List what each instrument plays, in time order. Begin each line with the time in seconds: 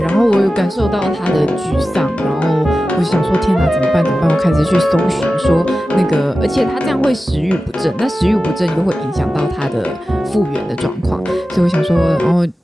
Already playing: tuba G#1
0.00 flugelhorn C5, davul high
0.09 euphonium G#3 C4, flugelhorn C5, davul high
0.32 tuba D#2, euphonium G#3 C4, flugelhorn G#4, davul high
0.37 flugelhorn F#4
0.46 flugelhorn G#4, davul high
0.56 euphonium G#3 C4, flugelhorn A4, davul high
0.63 flugelhorn G#4
0.69 flugelhorn A4, davul high
0.79 tuba F#1, euphonium A3 C#4, flugelhorn G#4, davul low
0.93 davul high
1.02 euphonium A3 C#4, flugelhorn F#4, davul high
1.15 flugelhorn A4, davul high
1.25 tuba F#1, euphonium A3 C#4, flugelhorn F#4, davul high
1.39 davul high
1.47 euphonium A3 C#4, flugelhorn F#4, davul high
1.62 davul high
1.70 tuba G#1, euphonium G#3 C4, flugelhorn C#5, davul low
1.86 flugelhorn C5, davul high
1.95 euphonium G#3 C4, flugelhorn C5, davul high
2.08 davul high
2.17 tuba D#2, euphonium G#3 C4, flugelhorn G#4, davul high
2.31 davul high
2.39 euphonium C4, davul high
2.44 euphonium G#3, flugelhorn A4
2.55 davul high
2.63 tuba F#1, euphonium A3 C#4, clarinet C#4, flugelhorn G#4, davul low
2.78 davul high
2.86 euphonium A3 C#4, flugelhorn F#4, davul high
2.93 clarinet D4
3.00 flugelhorn G#4, davul high
3.04 clarinet F4
3.08 tuba C2, euphonium C#4, flugelhorn A4
3.12 euphonium A3, clarinet F#4, davul high
3.25 davul high
3.33 tuba A1, euphonium A3 C#4, davul high
3.48 davul high
3.56 tuba G#1, euphonium G#3 C4, clarinet C5, flugelhorn F5, davul low
3.68 flugelhorn D#5, davul high
3.73 clarinet C5
3.80 euphonium G#3 C4, flugelhorn D#5, davul high
3.84 clarinet C5
3.95 davul high
4.02 tuba F1, euphonium G#3 C4, flugelhorn C5, davul high
4.09 clarinet G#4
4.19 davul high
4.24 euphonium G#3 C4, flugelhorn C#5
4.30 clarinet A4, davul high
4.42 davul high
4.48 tuba F#1, euphonium A3 C#4, flugelhorn D5, davul low
4.53 clarinet A4
4.63 clarinet A4, flugelhorn C#5, davul high
4.72 euphonium C#4, clarinet A4, flugelhorn C#5, davul high
4.76 euphonium A3
4.88 davul high
4.94 tuba C#2, euphonium A3 C#4, flugelhorn A4
4.99 clarinet F#4, davul high
5.12 davul high
5.19 euphonium A3 C#4, flugelhorn C#5, davul high
5.24 clarinet A4
5.35 davul high
5.42 tuba G#1, euphonium G#3 C4, clarinet G#4, flugelhorn C#5, davul low
5.55 clarinet G#4, flugelhorn C5, davul high
5.64 euphonium C4, clarinet G#4, flugelhorn C5
5.68 euphonium G#3, davul high
5.80 davul high
5.87 tuba G#1, euphonium G#3 C4, clarinet D#4, flugelhorn G#4, davul high
6.05 davul high
6.11 euphonium G#3 C4, davul high
6.26 davul high
6.33 tuba F#1, euphonium A3 C#4, clarinet C#4, flugelhorn F#4, davul low
6.48 davul high
6.57 euphonium A3 C#4, davul high
6.70 davul high
6.81 tuba C#2, euphonium A3 C#4, davul high
7.04 euphonium A3 C#4, davul high
7.17 davul high
7.27 tuba F#2, davul low
7.51 euphonium A3 C#4, davul high
7.74 tuba C#2, flugelhorn G#4, davul high
7.90 flugelhorn C5, davul high
7.98 euphonium A3 C#4, flugelhorn A4, davul high
8.12 davul high
8.21 tuba F#2, davul low
8.45 euphonium A3 C#4, davul high
8.68 tuba C#2, davul high
8.80 davul high
8.86 flugelhorn A4
8.91 euphonium A3 C#4, flugelhorn G#4, davul high
9.05 davul high
9.13 tuba C#2, flugelhorn F#4, davul low
9.39 euphonium G#3 F4, davul high
9.60 tuba G#1, flugelhorn F4, davul high
9.74 davul high
9.84 euphonium G#3 F4, flugelhorn F4, davul high
9.98 davul high
10.06 tuba C#2, flugelhorn F#4, davul low
10.21 davul high
10.30 euphonium G#3, flugelhorn G#4
10.34 euphonium F4
10.45 davul high
10.55 tuba G#1, davul high
10.78 euphonium G#3 F4, davul high
10.92 davul high
11.03 tuba F#2, davul low
11.26 euphonium A3 F#4, flugelhorn C5, davul high
11.31 flugelhorn C#5
11.40 flugelhorn C5
11.49 tuba C#2, davul high
11.63 davul high
11.73 euphonium A3 F#4, flugelhorn D5, davul high
11.95 tuba F#2, flugelhorn C#5, davul low
12.17 euphonium A3 F#4, flugelhorn C5, davul high